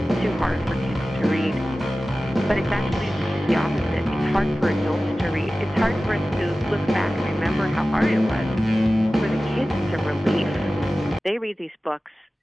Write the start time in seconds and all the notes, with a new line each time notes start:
0.10 B1, snare, open hi-hat
0.39 E1, kick, open hi-hat
0.67 C2, kick, open hi-hat
0.95 C2, kick, open hi-hat
1.23 G2, snare, open hi-hat
1.52 C2, open hi-hat
1.79 C2, open hi-hat
2.08 C2, kick, open hi-hat
2.36 G1, snare, open hi-hat
2.64 C2, kick, open hi-hat
2.92 G1, kick, crash
3.20 G1
3.48 D2, snare, open hi-hat
3.78 E1, kick
4.06 D2, kick, open hi-hat
4.35 kick
4.63 G1, snare, open hi-hat
4.92 snare
5.20 G1, kick, open hi-hat
5.48 G1
5.76 G1, snare, open hi-hat
6.04 G1, kick
6.32 G1, kick, open hi-hat
6.47 snare
6.61 G1, kick
6.88 G1, snare, open hi-hat
7.17 G1, snare
7.45 D2, kick, open hi-hat
7.73 D2
8.01 A2, snare, open hi-hat
8.29 C2, kick
8.57 A2, kick, open hi-hat
8.72 snare
8.86 kick
9.13 D2, snare, open hi-hat
9.42 snare
9.70 G1, kick, open hi-hat
9.98 G1
10.26 G1, snare, open hi-hat
10.55 G1, kick
10.82 G1, kick, open hi-hat
10.97 snare
11.11 G1, kick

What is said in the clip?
too hard for kids to read. But it's actually the, the opposite. It's hard for adults to read. It's hard for us to look back and remember how hard it was. For the kids, it's a relief. They read these books